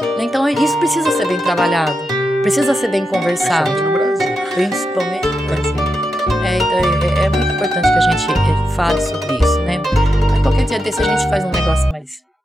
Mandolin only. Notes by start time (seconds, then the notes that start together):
0.03 D5
0.56 A#4
1.05 C5
1.15 C5
1.24 C5
1.30 C5
1.39 C5
1.45 C5
1.57 A#4
1.87 A#4
2.09 G4
2.62 D4
3.14 F#4
3.22 F#4
3.29 F#4
3.40 F#4
3.46 F#4
3.53 F#4
3.66 G4
4.20 F#4
4.26 F#4
4.36 F#4
4.45 F#4
4.51 F#4
4.59 F#4
4.72 G4
5.00 F#4
5.23 A4
5.32 A4
5.38 A4
5.48 A4
5.57 A4
5.64 A4
5.78 D5
5.86 D5
5.94 D5
6.03 D5
6.13 D5
6.19 D5
6.30 C5
6.60 A#4
6.83 D5
6.92 D5
7.01 D5
7.08 D5
7.16 D5
7.22 D5
7.34 G5
7.42 G5
7.50 G5
7.58 G5
7.64 G5
7.71 G5
7.83 F#5
8.12 A4
8.28 C5
8.36 A#4
8.90 D#5
8.97 D#5
9.06 D#5
9.14 D#5
9.22 D#5
9.29 D#5
9.42 D5
9.84 C5
9.96 A#4
10.06 A#4
10.13 A#4
10.21 A#4
10.29 A#4
10.36 A#4
10.44 A#4
10.51 A#4
10.59 A#4
10.70 A#4
10.79 A#4
10.85 A#4
10.92 A#4
10.97 G5
11.02 A#4 F#5
11.08 A#4
11.16 A#4
11.54 D#5